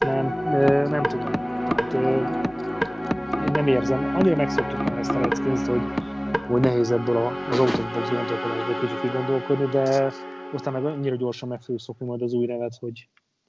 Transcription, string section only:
Already playing: A2 E3 E4 F#4
0.46 B3
1.19 C#4
3.11 C#3
3.72 G#3
4.71 F#4
6.64 F#3
6.73 C#4
6.80 G#4 A4

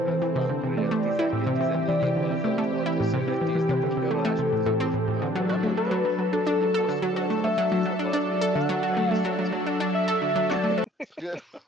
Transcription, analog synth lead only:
Already playing: C5
0.77 D5
1.32 E5
1.88 D5
2.99 G4
4.10 A4
4.66 A4
5.77 B4
6.33 A4
7.44 E5
8.00 D5
8.55 F#5
9.12 E5
9.95 E5
10.50 D5
10.77 C5

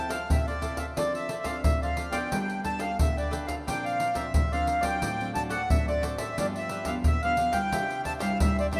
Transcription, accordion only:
Already playing: A5
0.11 F5
0.31 E5
0.47 D5
0.78 E5
0.97 D5
1.15 E5
1.44 F5
1.65 E5
1.83 F5
2.12 G5
2.65 A5
2.81 F5
3.01 E5
3.18 D5
3.47 F5
3.68 G5
3.85 F5
4.15 E5
4.35 E5
4.53 F5
4.83 G5
5.35 A5
5.50 F#5
5.70 E5
5.89 D5
6.19 E5
6.39 D5
6.57 E5
6.87 F5
7.07 E5
7.24 F5
7.53 G5
8.05 A5
8.22 F5
8.42 E5
8.60 D5
8.76 E5

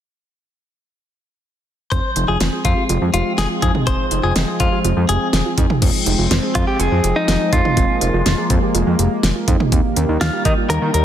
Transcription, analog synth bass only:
1.92 F1
2.16 F1
2.28 F1
2.41 F1
2.65 F2
2.89 F1
3.02 F2
3.14 F1
3.38 F1
3.62 F2
3.87 F1
4.11 F1
4.24 F1
4.36 F1
4.60 F2
4.84 F1
4.97 F2
5.09 F1
5.33 F1
5.58 F2
5.82 F1
6.06 F1
6.19 F1
6.31 F1
6.55 F2
6.80 F1
6.92 F2
7.04 F1
7.28 F1
7.53 F2
7.77 F1
8.01 F1
8.14 F1
8.26 F1
8.50 F2
8.75 F1
8.87 F2
8.99 F1
9.23 F1
9.48 F2
9.72 D#2
9.97 D#2
10.09 D#2
10.21 D#2
10.45 D#3
10.70 D#2
10.82 D#3
10.94 D#2

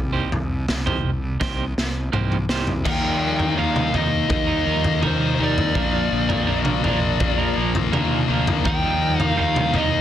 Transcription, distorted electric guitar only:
2.84 D#3 A#3 D#4
3.57 D#3 A#3 D#4
3.93 D#3 A#3 D#4
4.29 D#3 A#3 D#4
5.02 D#3 A#3 D#4
5.38 D#3 A#3 D#4
5.75 A#2 F3 A#3
6.48 A#2 F3 A#3
6.83 A#2 F3 A#3
7.20 A#2 F3 A#3
7.92 A#2 F3 A#3
8.28 A#2 F3 A#3
8.65 D#3 A#3 D#4
9.37 D#3 A#3 D#4
9.73 D#3 A#3 D#4

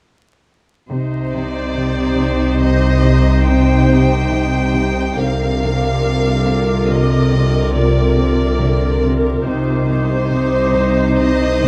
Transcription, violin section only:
1.33 D5
2.62 D#5
3.46 G5
5.18 F5
6.88 D#5
7.76 D5
9.89 C5
11.18 D#5

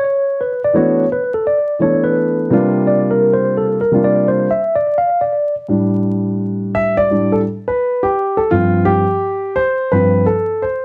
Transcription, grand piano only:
0.73 E3 A3 B3 D4 F#4
1.79 E3 A3 B3 D4 A4
2.50 C3 G3 A#3 D4 F4
3.91 C3 G3 A#3 D4 F4
5.68 A2 G3 D4
6.75 E5
6.97 D5
7.10 A2 G3 D4
7.32 A4
7.68 B4
8.03 G4
8.37 A4
8.51 G2 F3 C4 F4
8.85 G4
9.56 C5
9.92 G2 F3 C4 B4
10.26 A4
10.62 C5

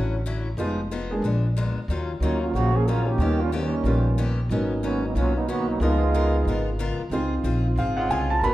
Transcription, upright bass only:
Already playing: A1
0.57 F1
1.22 A#1
1.75 muted upright bass stroke
1.88 D#2
2.20 D2
2.54 A#1
3.18 D#2
3.84 A#1
4.49 G#1
5.15 B1
5.80 C#2
6.45 G#1
6.98 muted upright bass stroke
7.10 C#2
7.44 A#1
7.76 G#1
8.09 C2
8.41 G#1

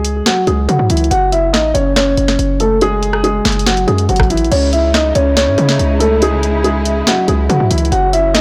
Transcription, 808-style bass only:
Already playing: C#2
0.47 C#2
0.69 C#3
0.79 G#2
0.90 C#2
1.11 F#1
1.54 A1
1.75 F#1
2.18 F#1
2.39 F#1
3.45 F#1
3.88 F#2
4.09 F#1
4.30 A1
4.52 C#2
5.15 C#2
5.47 G#2
5.58 C#3
5.79 C#2
7.28 C#2
7.49 C#3
7.60 G#2
7.71 C#2
7.92 F#1
8.35 A1

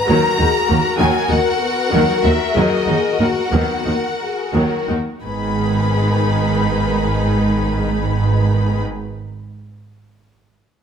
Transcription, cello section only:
0.10 D#2
0.40 D#2
0.70 D#2
1.00 D#2
1.31 D#2
1.93 D#2
2.25 D#2
2.56 D#2
2.88 D#2
3.20 D#2
3.53 D#2
3.86 D#2
4.54 D#2
4.89 D#2
5.25 G#2

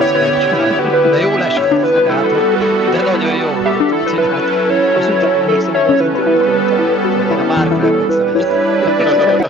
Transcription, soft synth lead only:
0.01 C#5
0.79 B4
1.19 E5
1.57 C#5
1.83 B4
2.09 A4
2.55 B4
2.62 A4
3.66 G4
3.92 A4
4.18 B4
4.70 C#5
5.48 A4
5.74 C#5
6.00 B4
7.83 A4
8.09 B4
8.35 C#5
8.87 D5
9.40 F#5

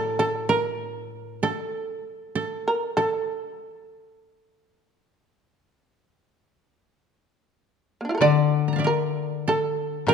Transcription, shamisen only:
Already playing: A4
0.19 A4
0.49 A#4
1.43 A4
2.68 A#4
2.97 A4
8.01 A#3
8.05 D4
8.09 E4 F4
8.15 A4 A#4
8.22 D5
8.87 A#4
9.49 A4
10.08 A#4

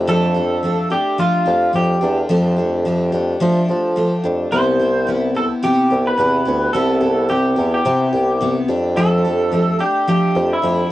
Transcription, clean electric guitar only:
0.09 A4
0.92 G4
1.20 F4
1.76 G4
4.52 C5
5.37 A4
5.64 G4
6.07 B4
6.18 B4
6.73 A4
7.30 G4
7.74 G4
8.97 A4
9.81 G4
10.09 G4
10.53 E4

